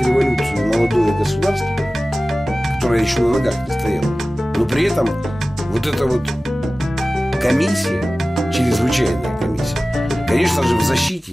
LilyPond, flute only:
\new Staff \with { instrumentName = "Flute" } { \time 4/4 \key c \mixolydian \tempo 4 = 173 fis''4. e''8 fis''8 a''4 r8 | g''4 e''4 f''4 g''4 | f''4. e''8 f''8 g''4 r8 | r1 |
r1 | g''4 d''4 e''8 d''8 e''8 f''8~ | f''2. r4 | e''4 f''4 a''8 bes''4. | }